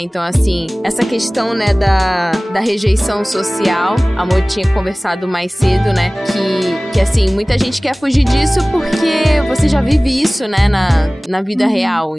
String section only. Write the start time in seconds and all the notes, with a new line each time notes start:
0.33 C3 G3 A3 E4
0.67 C3 G3 A3 E4
2.98 C3 G3 A3 E4
3.31 C3 G3 A3 E4
5.61 C3 G3 A3 E4
5.94 C3 G3 A3 E4
8.25 C3 G3 A3 E4
8.58 C3 G3 A3 E4
10.89 C3 F3 A3 D4
11.22 C3 F3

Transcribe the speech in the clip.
Então, assim, essa questão, né, da, da rejeição social, a Mo tinha conversado mais cedo, né, que, que assim, muita gente quer fugir disso porque você já vive isso, né, na, na vida real.